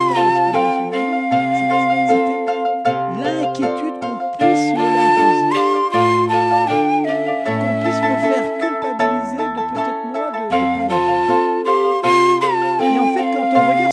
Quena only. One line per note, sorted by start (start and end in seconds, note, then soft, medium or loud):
0.00 0.18 C6 loud
0.16 0.56 A5 loud
0.54 0.91 G5 loud
0.92 3.20 F5 loud
4.40 4.78 F5 loud
4.76 5.53 A5 loud
5.51 5.90 C6 loud
5.91 6.28 C6 loud
6.29 6.69 A5 loud
6.67 7.06 G5 loud
7.05 9.36 E5 loud
10.51 10.86 F5 loud
10.89 11.61 A5 loud
11.65 12.00 C6 medium
12.03 12.38 C6 loud
12.41 12.81 A5 loud
12.79 13.18 G5 loud
13.18 13.24 G5 loud
13.23 13.91 F5 loud